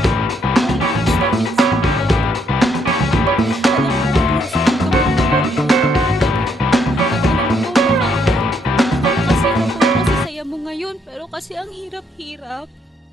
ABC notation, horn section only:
X:1
M:4/4
L:1/16
Q:1/4=117
K:Amix
V:1 name="Horn section"
z6 [EGc] z2 [EGc] z2 [EGc]3 z | z6 [EGc] z2 [EGc] z2 [EGc]3 z | z6 [FA=c] z2 [FAc] z2 [FAc]3 z | z6 [EGc] z2 [EGc] z2 [EGc]3 z |
z6 [EGc] z2 [EGc] z2 [EGc]3 z |]